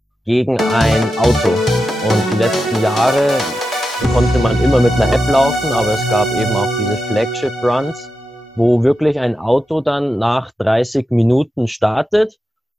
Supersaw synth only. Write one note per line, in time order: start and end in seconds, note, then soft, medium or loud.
0.59 0.66 D5 medium
0.59 0.66 F#5 loud
0.70 0.77 A4 medium
0.81 0.88 A4 medium
0.91 0.99 D5 medium
0.91 0.99 F#5 medium
1.02 1.09 A4 medium
1.13 1.20 A4 medium
1.24 1.31 A4 medium
1.35 1.42 D5 medium
1.35 1.42 F#5 medium
1.46 1.53 B4 medium
1.56 1.63 B4 medium
1.67 1.74 B4 medium
1.67 1.74 G5 medium
1.78 1.85 B4 medium
1.88 1.96 B4 medium
1.88 1.96 G5 medium
1.99 2.06 B4 medium
2.10 2.17 A4 medium
2.10 2.17 F#5 medium
2.21 2.28 F#4 medium
2.32 2.39 F#4 medium
2.43 2.50 C#5 medium
2.43 2.50 E5 medium
2.54 2.61 F#4 medium
2.64 2.71 F#4 medium
2.75 2.82 A4 medium
2.75 2.82 F#5 medium
2.86 2.93 F#4 medium
2.97 3.04 F#4 medium
3.07 3.14 D5 medium
3.07 3.14 F#5 medium
3.18 3.25 B4 medium
3.29 3.36 D5 medium
3.29 3.36 F#5 loud
3.40 3.47 B4 medium
3.50 3.58 B4 medium
3.61 3.68 B4 medium
3.72 3.79 D5 medium
3.72 3.79 F#5 loud
3.83 3.90 B4 medium
3.93 4.01 B4 medium
4.04 7.99 F#5 loud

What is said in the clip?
gegen ein Auto. Und die letzten Jahre konnte man immer mit einer App laufen, aber es gab eben auch diese Flagship Runs, wo wirklich ein Auto dann nach 30 Minuten startet